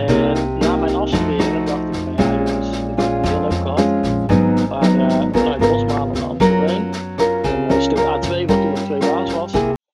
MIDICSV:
0, 0, Header, 1, 4, 480
1, 0, Start_track
1, 0, Tempo, 525394
1, 79, Time_signature, 4, 2, 24, 8
1, 8916, End_track
2, 0, Start_track
2, 0, Title_t, "Nylon-string guitar"
2, 0, Program_c, 0, 24
2, 77, Note_on_c, 0, 48, 52
2, 79, Note_on_c, 0, 58, 55
2, 81, Note_on_c, 0, 63, 51
2, 82, Note_on_c, 0, 67, 57
2, 386, Note_off_c, 0, 58, 0
2, 388, Note_off_c, 0, 67, 0
2, 389, Note_off_c, 0, 63, 0
2, 555, Note_on_c, 0, 58, 50
2, 559, Note_on_c, 0, 63, 55
2, 564, Note_on_c, 0, 67, 53
2, 997, Note_off_c, 0, 58, 0
2, 1000, Note_off_c, 0, 63, 0
2, 1001, Note_off_c, 0, 67, 0
2, 1013, Note_off_c, 0, 48, 0
2, 1024, Note_on_c, 0, 53, 53
2, 1028, Note_on_c, 0, 57, 53
2, 1032, Note_on_c, 0, 63, 48
2, 1032, Note_on_c, 0, 66, 57
2, 1173, Note_off_c, 0, 57, 0
2, 1173, Note_off_c, 0, 63, 0
2, 1176, Note_off_c, 0, 66, 0
2, 1265, Note_on_c, 0, 57, 60
2, 1269, Note_on_c, 0, 63, 62
2, 1276, Note_on_c, 0, 66, 67
2, 1952, Note_off_c, 0, 57, 0
2, 1954, Note_off_c, 0, 63, 0
2, 1957, Note_off_c, 0, 66, 0
2, 1967, Note_off_c, 0, 53, 0
2, 1990, Note_on_c, 0, 46, 54
2, 1994, Note_on_c, 0, 56, 53
2, 1999, Note_on_c, 0, 61, 53
2, 2003, Note_on_c, 0, 65, 62
2, 2675, Note_off_c, 0, 56, 0
2, 2679, Note_off_c, 0, 61, 0
2, 2681, Note_off_c, 0, 65, 0
2, 2715, Note_on_c, 0, 56, 52
2, 2720, Note_on_c, 0, 61, 52
2, 2723, Note_on_c, 0, 65, 57
2, 2929, Note_off_c, 0, 46, 0
2, 2955, Note_on_c, 0, 41, 48
2, 3397, Note_off_c, 0, 56, 0
2, 3399, Note_off_c, 0, 61, 0
2, 3401, Note_off_c, 0, 65, 0
2, 3447, Note_on_c, 0, 56, 56
2, 3449, Note_on_c, 0, 61, 47
2, 3451, Note_on_c, 0, 65, 60
2, 3883, Note_off_c, 0, 61, 0
2, 3884, Note_off_c, 0, 56, 0
2, 3885, Note_off_c, 0, 65, 0
2, 3892, Note_off_c, 0, 41, 0
2, 3918, Note_on_c, 0, 44, 51
2, 3924, Note_on_c, 0, 54, 50
2, 3928, Note_on_c, 0, 59, 49
2, 3928, Note_on_c, 0, 63, 57
2, 4229, Note_off_c, 0, 54, 0
2, 4230, Note_off_c, 0, 59, 0
2, 4231, Note_off_c, 0, 63, 0
2, 4395, Note_on_c, 0, 54, 52
2, 4398, Note_on_c, 0, 59, 47
2, 4400, Note_on_c, 0, 63, 54
2, 4838, Note_off_c, 0, 54, 0
2, 4838, Note_off_c, 0, 59, 0
2, 4840, Note_off_c, 0, 63, 0
2, 4855, Note_off_c, 0, 44, 0
2, 4874, Note_on_c, 0, 49, 49
2, 4878, Note_on_c, 0, 59, 50
2, 4881, Note_on_c, 0, 65, 53
2, 4887, Note_on_c, 0, 70, 59
2, 5019, Note_off_c, 0, 59, 0
2, 5019, Note_off_c, 0, 65, 0
2, 5023, Note_off_c, 0, 70, 0
2, 5117, Note_on_c, 0, 59, 56
2, 5124, Note_on_c, 0, 70, 58
2, 5126, Note_on_c, 0, 65, 52
2, 5799, Note_off_c, 0, 59, 0
2, 5802, Note_off_c, 0, 70, 0
2, 5804, Note_off_c, 0, 65, 0
2, 5812, Note_off_c, 0, 49, 0
2, 5848, Note_on_c, 0, 54, 51
2, 5850, Note_on_c, 0, 61, 55
2, 5855, Note_on_c, 0, 70, 59
2, 5856, Note_on_c, 0, 65, 52
2, 6321, Note_off_c, 0, 61, 0
2, 6322, Note_off_c, 0, 65, 0
2, 6324, Note_off_c, 0, 70, 0
2, 6558, Note_on_c, 0, 61, 58
2, 6564, Note_on_c, 0, 65, 50
2, 6571, Note_on_c, 0, 70, 59
2, 6780, Note_off_c, 0, 54, 0
2, 6800, Note_on_c, 0, 49, 50
2, 7000, Note_off_c, 0, 61, 0
2, 7003, Note_off_c, 0, 65, 0
2, 7005, Note_off_c, 0, 70, 0
2, 7029, Note_on_c, 0, 61, 58
2, 7032, Note_on_c, 0, 65, 59
2, 7039, Note_on_c, 0, 70, 61
2, 7236, Note_off_c, 0, 61, 0
2, 7237, Note_off_c, 0, 65, 0
2, 7240, Note_off_c, 0, 70, 0
2, 7276, Note_on_c, 0, 61, 47
2, 7280, Note_on_c, 0, 65, 50
2, 7286, Note_on_c, 0, 70, 60
2, 7587, Note_off_c, 0, 61, 0
2, 7588, Note_off_c, 0, 65, 0
2, 7592, Note_off_c, 0, 70, 0
2, 7736, Note_off_c, 0, 49, 0
2, 7752, Note_on_c, 0, 55, 54
2, 7753, Note_on_c, 0, 61, 53
2, 7753, Note_on_c, 0, 65, 47
2, 7758, Note_on_c, 0, 70, 57
2, 8065, Note_off_c, 0, 61, 0
2, 8065, Note_off_c, 0, 65, 0
2, 8067, Note_off_c, 0, 70, 0
2, 8236, Note_on_c, 0, 61, 49
2, 8241, Note_on_c, 0, 65, 51
2, 8242, Note_on_c, 0, 70, 58
2, 8548, Note_off_c, 0, 61, 0
2, 8549, Note_off_c, 0, 65, 0
2, 8549, Note_off_c, 0, 70, 0
2, 8693, Note_off_c, 0, 55, 0
2, 8709, Note_on_c, 0, 48, 53
2, 8715, Note_on_c, 0, 58, 51
2, 8716, Note_on_c, 0, 64, 53
2, 8722, Note_on_c, 0, 68, 55
2, 8857, Note_off_c, 0, 58, 0
2, 8860, Note_off_c, 0, 64, 0
2, 8862, Note_off_c, 0, 68, 0
2, 8916, Note_off_c, 0, 48, 0
2, 8916, End_track
3, 0, Start_track
3, 0, Title_t, "Upright bass"
3, 0, Program_c, 1, 32
3, 70, Note_on_c, 1, 36, 87
3, 997, Note_off_c, 1, 36, 0
3, 1032, Note_on_c, 1, 41, 79
3, 1267, Note_off_c, 1, 41, 0
3, 1267, Note_on_c, 1, 36, 77
3, 1718, Note_off_c, 1, 36, 0
3, 1755, Note_on_c, 1, 41, 79
3, 1999, Note_on_c, 1, 34, 89
3, 2013, Note_off_c, 1, 41, 0
3, 2921, Note_off_c, 1, 34, 0
3, 2961, Note_on_c, 1, 41, 83
3, 3071, Note_off_c, 1, 41, 0
3, 3197, Note_on_c, 1, 41, 77
3, 3643, Note_off_c, 1, 41, 0
3, 3683, Note_on_c, 1, 34, 78
3, 3924, Note_on_c, 1, 32, 87
3, 3938, Note_off_c, 1, 34, 0
3, 4844, Note_off_c, 1, 32, 0
3, 4884, Note_on_c, 1, 37, 80
3, 5109, Note_on_c, 1, 32, 73
3, 5123, Note_off_c, 1, 37, 0
3, 5559, Note_off_c, 1, 32, 0
3, 5602, Note_on_c, 1, 39, 73
3, 5846, Note_off_c, 1, 39, 0
3, 5846, Note_on_c, 1, 42, 85
3, 6766, Note_off_c, 1, 42, 0
3, 6797, Note_on_c, 1, 37, 73
3, 6909, Note_off_c, 1, 37, 0
3, 7028, Note_on_c, 1, 37, 74
3, 7480, Note_off_c, 1, 37, 0
3, 7518, Note_on_c, 1, 42, 78
3, 7755, Note_off_c, 1, 42, 0
3, 7755, Note_on_c, 1, 43, 87
3, 8682, Note_off_c, 1, 43, 0
3, 8714, Note_on_c, 1, 36, 79
3, 8916, Note_off_c, 1, 36, 0
3, 8916, End_track
4, 0, Start_track
4, 0, Title_t, "Drums"
4, 72, Note_on_c, 9, 38, 22
4, 73, Note_on_c, 9, 36, 53
4, 164, Note_off_c, 9, 38, 0
4, 165, Note_off_c, 9, 36, 0
4, 316, Note_on_c, 9, 38, 19
4, 407, Note_off_c, 9, 38, 0
4, 558, Note_on_c, 9, 37, 54
4, 558, Note_on_c, 9, 38, 22
4, 649, Note_off_c, 9, 37, 0
4, 649, Note_off_c, 9, 38, 0
4, 796, Note_on_c, 9, 36, 22
4, 800, Note_on_c, 9, 38, 22
4, 887, Note_off_c, 9, 36, 0
4, 891, Note_off_c, 9, 38, 0
4, 1033, Note_on_c, 9, 38, 22
4, 1035, Note_on_c, 9, 36, 56
4, 1125, Note_off_c, 9, 38, 0
4, 1126, Note_off_c, 9, 36, 0
4, 1274, Note_on_c, 9, 37, 56
4, 1274, Note_on_c, 9, 38, 22
4, 1366, Note_off_c, 9, 37, 0
4, 1366, Note_off_c, 9, 38, 0
4, 1517, Note_on_c, 9, 38, 22
4, 1609, Note_off_c, 9, 38, 0
4, 1757, Note_on_c, 9, 36, 22
4, 1762, Note_on_c, 9, 38, 22
4, 1849, Note_off_c, 9, 36, 0
4, 1853, Note_off_c, 9, 38, 0
4, 2000, Note_on_c, 9, 36, 55
4, 2003, Note_on_c, 9, 37, 50
4, 2003, Note_on_c, 9, 38, 22
4, 2091, Note_off_c, 9, 36, 0
4, 2095, Note_off_c, 9, 37, 0
4, 2095, Note_off_c, 9, 38, 0
4, 2246, Note_on_c, 9, 38, 21
4, 2337, Note_off_c, 9, 38, 0
4, 2487, Note_on_c, 9, 38, 21
4, 2578, Note_off_c, 9, 38, 0
4, 2723, Note_on_c, 9, 36, 21
4, 2731, Note_on_c, 9, 37, 53
4, 2731, Note_on_c, 9, 38, 20
4, 2814, Note_off_c, 9, 36, 0
4, 2822, Note_off_c, 9, 37, 0
4, 2822, Note_off_c, 9, 38, 0
4, 2962, Note_on_c, 9, 36, 55
4, 2963, Note_on_c, 9, 38, 22
4, 3053, Note_off_c, 9, 36, 0
4, 3054, Note_off_c, 9, 38, 0
4, 3201, Note_on_c, 9, 38, 23
4, 3292, Note_off_c, 9, 38, 0
4, 3443, Note_on_c, 9, 37, 57
4, 3443, Note_on_c, 9, 38, 22
4, 3534, Note_off_c, 9, 37, 0
4, 3534, Note_off_c, 9, 38, 0
4, 3683, Note_on_c, 9, 36, 22
4, 3686, Note_on_c, 9, 38, 20
4, 3775, Note_off_c, 9, 36, 0
4, 3777, Note_off_c, 9, 38, 0
4, 3925, Note_on_c, 9, 36, 54
4, 3930, Note_on_c, 9, 38, 22
4, 4017, Note_off_c, 9, 36, 0
4, 4021, Note_off_c, 9, 38, 0
4, 4170, Note_on_c, 9, 38, 21
4, 4261, Note_off_c, 9, 38, 0
4, 4407, Note_on_c, 9, 37, 55
4, 4407, Note_on_c, 9, 38, 21
4, 4498, Note_off_c, 9, 37, 0
4, 4498, Note_off_c, 9, 38, 0
4, 4644, Note_on_c, 9, 36, 21
4, 4651, Note_on_c, 9, 38, 21
4, 4736, Note_off_c, 9, 36, 0
4, 4742, Note_off_c, 9, 38, 0
4, 4885, Note_on_c, 9, 36, 56
4, 4891, Note_on_c, 9, 38, 22
4, 4977, Note_off_c, 9, 36, 0
4, 4982, Note_off_c, 9, 38, 0
4, 5131, Note_on_c, 9, 37, 54
4, 5131, Note_on_c, 9, 38, 22
4, 5223, Note_off_c, 9, 37, 0
4, 5223, Note_off_c, 9, 38, 0
4, 5372, Note_on_c, 9, 38, 22
4, 5464, Note_off_c, 9, 38, 0
4, 5607, Note_on_c, 9, 36, 20
4, 5613, Note_on_c, 9, 38, 22
4, 5698, Note_off_c, 9, 36, 0
4, 5704, Note_off_c, 9, 38, 0
4, 5847, Note_on_c, 9, 36, 54
4, 5854, Note_on_c, 9, 37, 54
4, 5854, Note_on_c, 9, 38, 22
4, 5938, Note_off_c, 9, 36, 0
4, 5945, Note_off_c, 9, 37, 0
4, 5945, Note_off_c, 9, 38, 0
4, 6094, Note_on_c, 9, 38, 20
4, 6185, Note_off_c, 9, 38, 0
4, 6325, Note_on_c, 9, 38, 22
4, 6416, Note_off_c, 9, 38, 0
4, 6560, Note_on_c, 9, 37, 51
4, 6560, Note_on_c, 9, 38, 21
4, 6562, Note_on_c, 9, 36, 19
4, 6651, Note_off_c, 9, 37, 0
4, 6651, Note_off_c, 9, 38, 0
4, 6654, Note_off_c, 9, 36, 0
4, 6792, Note_on_c, 9, 38, 21
4, 6800, Note_on_c, 9, 36, 55
4, 6883, Note_off_c, 9, 38, 0
4, 6891, Note_off_c, 9, 36, 0
4, 7032, Note_on_c, 9, 38, 21
4, 7123, Note_off_c, 9, 38, 0
4, 7269, Note_on_c, 9, 37, 53
4, 7269, Note_on_c, 9, 38, 22
4, 7360, Note_off_c, 9, 37, 0
4, 7360, Note_off_c, 9, 38, 0
4, 7513, Note_on_c, 9, 38, 22
4, 7517, Note_on_c, 9, 36, 22
4, 7604, Note_off_c, 9, 38, 0
4, 7608, Note_off_c, 9, 36, 0
4, 7752, Note_on_c, 9, 38, 21
4, 7756, Note_on_c, 9, 36, 50
4, 7844, Note_off_c, 9, 38, 0
4, 7847, Note_off_c, 9, 36, 0
4, 7994, Note_on_c, 9, 38, 20
4, 8085, Note_off_c, 9, 38, 0
4, 8229, Note_on_c, 9, 37, 53
4, 8229, Note_on_c, 9, 38, 22
4, 8321, Note_off_c, 9, 37, 0
4, 8321, Note_off_c, 9, 38, 0
4, 8477, Note_on_c, 9, 36, 21
4, 8480, Note_on_c, 9, 38, 21
4, 8568, Note_off_c, 9, 36, 0
4, 8571, Note_off_c, 9, 38, 0
4, 8717, Note_on_c, 9, 36, 55
4, 8717, Note_on_c, 9, 38, 21
4, 8808, Note_off_c, 9, 36, 0
4, 8809, Note_off_c, 9, 38, 0
4, 8916, End_track
0, 0, End_of_file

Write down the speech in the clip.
En na mijn afstuderen dacht ik van ja jongens, ik heb het hier heel leuk gehad. Maar uh, vanuit Rosmalen naar Amstelveen, een uh, stuk A2 wat toen nog twee baans was.